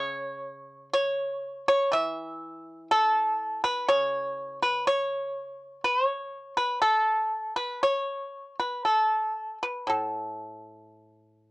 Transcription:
pipa
Already playing: C#3 C#5
0.93 C#5
1.68 C#5
1.92 E3 E5
2.91 A4
3.64 B4
3.88 C#3 C#5
4.63 B4
4.87 C#5
5.84 B4
6.05 C#5
6.57 B4
6.82 A4
7.56 B4
7.83 C#5
8.60 B4
8.85 A4
9.63 B4
9.87 A2 A4

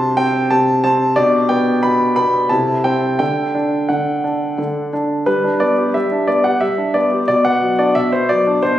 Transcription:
grand piano
Already playing: C3 C4 D4 F#4 A5 C6
0.17 C4 G5
0.51 C3 A5
0.84 C4 A5
1.16 B2 D4 G4 D5
1.49 B3 G5
1.83 B2 B5
2.16 B3 B5
2.49 C3 E4 A4 A5
2.84 C4 G5
3.19 D3 D4 A4 G5
3.55 D4
3.89 D3 F#5
4.24 D4
4.58 D3
4.93 D4
5.26 G3 B4
5.44 D4
5.60 B3 D5
5.78 G4
5.94 G3 E5
6.12 D4
6.27 B3 D5
6.44 G4 F#5
6.61 G3 E5
6.78 D4
6.94 B3 D5
7.12 G4
7.28 B2 D5
7.45 B3 F#5
7.62 F#3
7.79 D4 D5
7.95 B2 E5
8.12 B3 C5
8.29 F#3 D5
8.47 D4
8.63 B2 C5

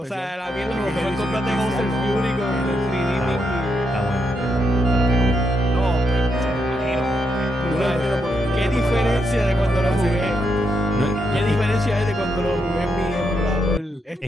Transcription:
pipe organ
0.44 C2 C3 G5
0.68 G4
0.93 G5
1.17 D#6
1.42 G3 G5
1.67 G4
1.91 G5
2.15 D#6
2.39 C2 C3 F5
2.64 G#4
2.89 F5
3.13 G#5
3.37 C2 C3 F5
3.61 G#4
3.86 F5
4.10 G#5
4.35 B1 B2 F5
4.59 G4
4.84 F5
5.08 G5
5.32 B1 B2 F5
5.57 G4
5.81 F5
6.05 G5
6.30 C2 C3 D#5
6.54 G4
6.78 D#5
7.02 G5
7.27 G3 D#5
7.50 G4
7.74 D#5
7.98 G5
8.23 A#1 A#2 D5
8.46 G4
8.71 D5
8.96 G5
9.20 A#1 A#2 D5
9.44 G4
9.68 D5
9.92 G5
10.17 G#1 G#2 F5
10.42 G#4
10.66 F5
10.90 G#5
11.14 G#1 G#2 F5
11.39 G#4
11.64 F5
11.88 G#5
12.12 F1 F2 F5
12.37 G#4
12.62 F5
12.86 G#5
13.10 F#1 F#2 D5
13.35 A4
13.61 D5

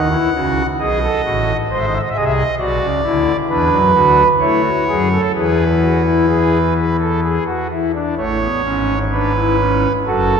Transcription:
pipe organ
Already playing: D#2 D#3 F#5
0.10 E4
0.35 C#2 C#3 F#4
0.79 B1 B2 G#4 D#5
1.03 A4
1.25 A1 A2 F#4
1.71 G#1 G#2 C5 D#5
1.79 E5
1.87 D#5
1.94 E5
2.02 D#5
2.10 E5
2.16 C2 C3 G#4 D#5
2.25 E5
2.31 D#5
2.59 B1 B2 F#4 D5
2.81 C#2 C#3
3.03 D2 D3 E4
3.49 E2 E3 D4 B4
3.72 F#2 F#3
3.94 D2 D3 F#4
4.40 A3 E4 C#5
4.64 F#4
4.88 F#2 F#3 G#4
5.12 A4
5.35 E2 E3 G#4 B4
5.81 F#4
6.05 E4
6.29 G#4
6.76 B4
7.00 A4
7.23 G#4
7.47 F#4
7.71 E4
7.94 D4
8.17 A1 A2 A3 C#5
8.41 B3
8.64 G#1 G#2 C#4
9.12 D4 B4
9.36 E4
9.59 C#4
10.06 F#1 F#2 F#4 A4

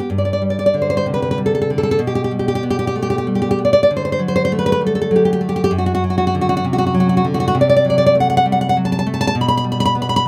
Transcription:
nylon-string guitar
0.10 G2
0.18 D5
0.25 D5
0.33 D5
0.42 G3
0.50 D5
0.59 D5
0.66 D5
0.74 D3
0.82 C5
0.90 C5
0.97 C5
1.06 C3
1.14 B4
1.22 B4
1.31 B4
1.38 G3
1.46 A4
1.55 A4
1.62 A4
1.70 D3
1.78 A4
1.83 A4
1.91 A4
1.99 B2
2.07 G4
2.15 G4
2.24 G4
2.31 G3
2.39 G4
2.48 G4
2.55 G4
2.63 B3
2.70 G4
2.79 G4
2.87 G4
2.96 A3
3.02 G4
3.10 G4
3.18 G4
3.27 G3
3.35 G4
3.42 G4
3.51 G4
3.59 B3
3.65 D5
3.73 D5
3.83 D5
3.91 D3
3.97 C5
4.05 C5
4.12 C5
4.19 F#3
4.28 C5
4.36 C5
4.45 C5
4.52 A3
4.59 B4
4.66 B4
4.72 B4
4.81 G3
4.87 A4
4.95 A4
5.02 A4
5.11 F#3
5.16 G4
5.25 G4
5.33 G4
5.41 A3
5.49 G4
5.56 G4
5.64 G4
5.71 F#2
5.78 F#4
5.86 F#4
5.95 F#4
6.04 F#3
6.10 F#4
6.18 F#4
6.27 F#4
6.35 D3
6.41 F#4
6.49 F#4
6.57 F#4
6.65 C3
6.73 F#4
6.78 F#4
6.87 F#4
6.94 F#3
7.00 F#4
7.09 F#4
7.17 F#4
7.25 D3
7.34 F#4
7.40 F#4
7.48 F#4
7.55 C3
7.61 D5
7.69 D5
7.76 D5
7.85 F#3
7.90 D5
7.98 D5
8.06 D5
8.15 A3
8.20 F#5
8.30 F#5
8.37 F#5
8.46 G3
8.52 F#5
8.61 F#5
8.69 F#5
8.77 F#3
8.85 A5
8.92 A5
8.99 A5
9.07 A3
9.14 A5
9.21 A5
9.27 A5
9.35 B2
9.41 B5
9.48 B5
9.57 B5
9.64 G3
9.72 B5
9.80 B5
9.85 B5
9.95 B3
10.02 B5
10.09 B5
10.16 B5

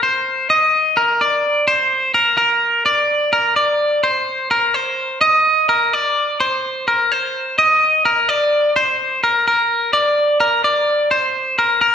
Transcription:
clean electric guitar
0.03 C5
0.50 D#5
0.97 A#4
1.21 D5
1.68 C5
2.14 A#4
2.37 A#4
2.86 D5
3.33 A#4
3.56 D5
4.04 C5
4.51 A#4
4.74 C5
5.21 D#5
5.69 A#4
5.93 D5
6.40 C5
6.88 A#4
7.12 C5
7.59 D#5
8.05 A#4
8.29 D5
8.76 C5
9.24 A#4
9.48 A#4
9.93 D5
10.40 A#4
10.64 D5
11.11 C5
11.59 A#4
11.81 A#4

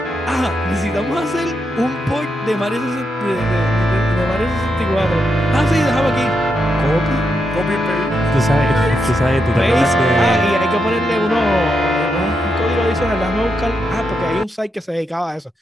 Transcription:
pipe organ
0.04 E2 E3 B3 E4 G#4
0.86 D3
1.68 C3
2.51 B2
3.35 A1 A2 C4 E4 D5
4.16 E2 C5
4.96 G#1 G#2 D4 F4 B4
5.75 B2 A4
6.54 G#1 G#2 D4 E4 G#4
7.32 G#3
7.71 B4
8.10 A1 A2 C4 E4 A4
8.87 E2 E4
9.69 F2 F3 C4 F4 D5
10.48 E3 C5
11.28 D2 D3 D4 F4 B4
12.11 E2 E3 D4 F4
12.52 G#4
12.95 A1 A2 C4 E4 G#4
13.80 B2 A4

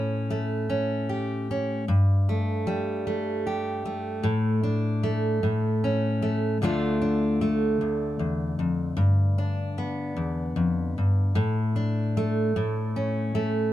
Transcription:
steel-string acoustic guitar
Already playing: A2 C#4
0.30 A3
0.70 C#4
1.09 G4
1.51 C#4
1.88 G2
2.29 A3
2.67 G3
3.07 A3
3.47 G4
3.85 A3
4.23 A2
4.63 D4
5.03 A3
5.43 A2
5.84 C#4
6.22 A3
6.62 D2 D3 A3 D4 F4
7.02 D4
7.41 A3
7.81 D2
8.19 E2
8.59 F2
8.97 G2
9.38 D4
9.78 B3
10.16 E2
10.56 F2
10.98 G2
11.35 A2
11.76 D4
12.17 A3
12.56 A2
12.96 C#4
13.35 A3

